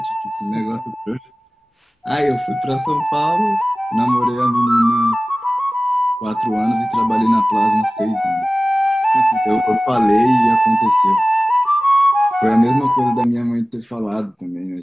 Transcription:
Already playing: A5
2.05 F#5
2.70 G5
2.85 B5
3.00 A5
3.61 B5
3.77 G5
3.92 A5
4.09 C#6
4.21 B5
4.39 D6
4.53 C#6
4.68 E6
4.83 D6
5.13 A5
5.29 C#6
5.44 B5
5.60 C#6
5.73 B5
6.35 A5
6.51 F#5
6.65 G5
6.94 B5
7.09 A5
7.25 B5
7.52 A5
7.83 G5
7.98 E5
8.13 F#5
8.43 G5
9.04 A5
9.34 F#5
9.94 G#5
10.25 A5
10.86 B5
11.18 A5
11.50 B5
11.67 D6
11.82 C#6
12.14 G#5
12.32 F#5
12.49 G#5
12.66 A5
12.82 B5
12.99 G#5
13.16 A5

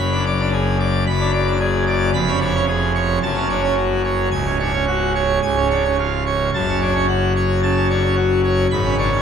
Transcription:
0.00 F#1 F#2 B5
0.12 D4
0.26 D5
0.40 D4
0.53 G#4
0.80 D5
1.07 F#1 F#2 B5
1.20 D4
1.33 D5
1.47 D4
1.60 G#4
1.87 D5
2.14 F1 F2 B5
2.28 C#4
2.41 D4 C#5
2.55 C#4
2.68 G#4
2.95 C#5
3.23 F#1 F#2 A5
3.36 C#4
3.49 D4 C#5
3.63 C#4
3.77 F#4
4.05 C#5
4.31 C#1 C#2 G#5
4.46 C#4
4.60 D4 C#5
4.73 C#4
4.88 F#4
5.15 C#5
5.43 C#1 C#2 G#5
5.56 C#4
5.70 D4 C#5
5.84 C#4
5.99 F4
6.26 C#5
6.54 F#1 F#2 A5
6.68 C#4
6.82 D4 C#5
6.95 C#4
7.08 F#4
7.36 C#5
7.63 C#3 A5
7.77 C#4
7.90 D4 C#5
8.04 C#4
8.17 F#4
8.44 C#5
8.71 G#1 G#2 B5
8.85 C#4
8.98 D4 C#5
9.12 C#4

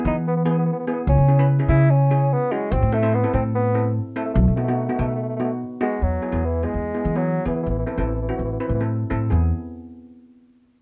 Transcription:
0.05 E3 B3 D#4 E4 B4
0.27 B3
0.37 B3
0.45 B3 E4 G#4
0.50 B3
0.58 B3
0.65 B3
0.72 B3
0.79 B3
0.87 B3 E4 G#4
0.93 B3
1.07 C#2 C#4
1.18 C#3
1.28 C#4 E4 G#4
1.39 C#4 E4 B4
1.59 C#4 E4 G#4
1.69 C#3 C#4 E4 G#4
1.90 C#4
2.11 C#4 E4 G#4
2.33 B3
2.51 G#3 C#4 E4 F#4
2.72 A1 C4
2.83 A2
2.92 A3 C4 E4 A4
3.02 C4 E4 C5
3.14 B3
3.24 C4 E4 A4
3.33 A2 C4 E4 A4
3.55 B3
3.75 C4 E4 A4
4.16 A3 C4 E4 A4
4.25 A3
4.33 B1 A3
4.41 A3
4.47 B2 A3
4.56 A3 B3 D#4 F#4
4.64 A3
4.68 A3 B3 D#4 F#4
4.77 A3
4.85 A3 B3
4.89 D#4 F#4
4.94 A3
4.99 B2 A3 B3 D#4 A4
5.08 A3
5.15 A3
5.23 A3
5.29 A3
5.36 A3 B3 D#4 F#4
5.44 A3
5.81 G#3 B3 D#4 F#4
6.02 E2 F#3
6.22 B3 E4 G#4
6.32 E2 B3 E4 G#4
6.44 E3
6.63 G#3 B3 E4 G#4
6.74 E2
6.94 B3 E4 G#4
7.05 E3
7.15 F#3 B3 E4 G#4
7.45 E3 B3 E4 G#4
7.55 E3
7.63 A1 E3
7.70 E3
7.78 E3
7.86 E3 C4 E4 A4
7.92 E3
7.97 A1 E3 C4 E4 A4
8.06 E3
8.15 E3
8.22 E3
8.29 E3 C4 E4 F#4
8.37 A1 E3
8.44 E3
8.52 E3
8.60 E3 C4 E4 B4
8.68 A2 E3
8.74 E3
8.81 C4 E4 A4
9.10 A2 C4 E4 A4
9.30 E2 B3 E4 G#4

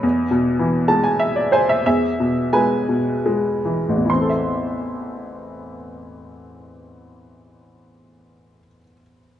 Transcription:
Already playing: D#4 B4
0.03 E2
0.31 B2
0.59 E3
0.88 G#3 A5
1.04 G#5
1.20 E5
1.36 D5
1.52 C5 G#5
1.69 E5
1.86 E2 G#4 E5
2.20 B2
2.53 G#3 B4 G#5
2.89 B2
3.26 G#3
3.65 E3
3.89 A1
3.97 E2
4.05 E3
4.10 C4 C6
4.21 A4
4.29 E5

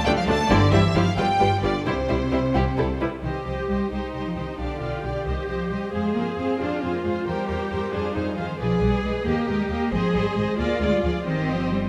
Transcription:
0.05 D2 G3 A3 D4 F4 D5 G5
0.16 F3 F5
0.27 D2 A3 D4 F4 D5 A5
0.49 G1 D3 G3 E4 G4 C5 D5
0.71 G1 E3 G3 E4 G4 C5 E5
0.94 G1 F3 G3 E4 G4 C5 F5
1.17 G1 G3 F4 G4 B4 G5
1.40 G1 G3 F4 G4 B4
1.62 G1 D3 G3 F4 G4 B4 D5
1.85 C2 C3 G3 E4 G4 C5
2.08 C2 G3 E4 G4 C5
2.31 C2 G3 E4 G4 C5
2.55 C2 G3 E4 G4
2.77 C2 G3 E4 A4
3.00 C2 G3 E4 B4
3.23 C2 D#3 G4 C5 D#5
3.45 C2 F3 G4 C5 D#5
3.68 C2 G3 G4 C5 D#5
3.91 C2 G#3 D#4 G4 C5 D#5
4.13 C2 G3 G4 C5 D#5
4.25 F3
4.35 C2 D#3 G4 C5 D#5
4.58 B1 D3 D4 G4 D5 F5
4.80 B1 F4 G4 D5 F5
5.03 B1 G4 D5 F5
5.25 C2 D#3 G4 C5 D#5
5.48 C2 F3 G4 C5 D#5
5.70 C2 G3 G4 C5 D#5
5.92 F2 G#3 G#4 C5 F5
6.14 F2 A#3 G#4 C5 F5
6.37 F2 C4 G#4 C5 F5
6.58 F2 D4 F4 G#4 C5 F5
6.81 F2 C4 G#4 C5 F5
6.93 A#3
7.03 F2 G#3 G#4 C5 F5
7.26 E2 G3 G4 A#4 C5 G5
7.48 E2 A#4 C5 G5
7.69 E2 A#4 C5 G5
7.91 F2 D4 G#4 C5 F5
8.13 F2 D#4 G#4 C5 F5
8.36 F2 D#3 F4 G#4 C5 F5
8.58 B1 F3 G#4 B4 D5
8.80 B1 G3 G#4 B4 D5
9.02 B1 G#3 G#4 B4 D5
9.25 D#2 A#3 G4 A#4 D#5
9.47 D#2 G#3 G4 A#4 D#5
9.59 G3
9.69 D#2 A#3 G4 A#4 D#5
9.91 G#1 F3 G#4 C5 D#5
10.14 G#1 G3 G#4 C5 D#5
10.36 G#1 G#3 G#4 C5 D#5
10.57 D2 A#3 F4 G#4 D5
10.80 D2 G#3 G#4 D5
10.93 G3
11.03 D2 F3 G#4 D5
11.25 G1 D#3 C4 G4 C5 D#5
11.48 F3
11.71 G3

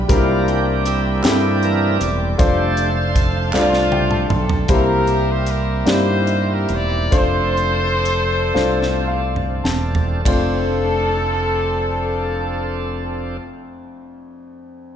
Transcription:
Already playing: G3 D4 F4 B4 G5
0.08 C2 C3 G3 A#3 C4 D4 F4 A#4 C5 E5, kick, closed hi-hat
0.15 E4
0.48 G4, closed hi-hat
0.85 A#3 E4 G4, closed hi-hat
1.23 G2 G3 C4 E4 A4, snare, clap, closed hi-hat
1.63 E3 A#3 D4 A#4, closed hi-hat
2.01 E1 D5, closed hi-hat
2.38 F1 G3 A3 D4 F4 A4 C5 D5 F5 A5, kick, closed hi-hat
2.77 closed hi-hat
3.16 kick, closed hi-hat
3.53 C2 A3 D4 F4 C5, snare, clap
3.62 D5
3.73 snare
3.92 G3 A3 D4 G5, high tom
4.11 A5, mid tom
4.30 B1 A4 C6, mid tom
4.49 A5, floor tom
4.68 C2 C3 G3 A#3 C4 E4 G4 A4 A#4 C5, kick, closed hi-hat
4.76 A#4
5.07 closed hi-hat
5.30 C5
5.46 A#4, closed hi-hat
5.85 G2 A#3 D#4 E4 G4 C5 D5, snare, closed hi-hat
5.92 E4
6.27 closed hi-hat
6.51 A#4
6.69 E1 D5, closed hi-hat
7.11 F1 F3 A3 C4 D4 F4 G4 A4 C5, kick, closed hi-hat
7.19 A4
7.57 closed hi-hat
8.05 closed hi-hat
8.54 C2 A3 D4 F4 C5, snare
8.82 snare
9.08 F5
9.36 mid tom
9.64 E1 A5, snare
9.95 floor tom
10.24 F1 F2 F3 A3 C4 D4 F4 A4 C5, kick, ride bell

